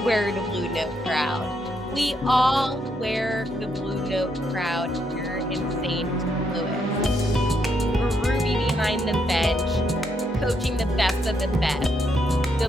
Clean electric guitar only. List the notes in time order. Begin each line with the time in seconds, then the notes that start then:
Already playing: G#4
1.06 F#4
7.06 D#5
7.35 B4
7.65 A#4
7.94 G#4
8.25 G#4
8.55 A#4
9.14 B4
9.44 D#5
11.86 D#5
12.08 C#5
12.16 B4
12.46 A#4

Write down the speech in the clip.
wear the blue note crowd. We all wear the blue note crowd here in St. Louis. Berube behind the bench, coaching the best of the best. The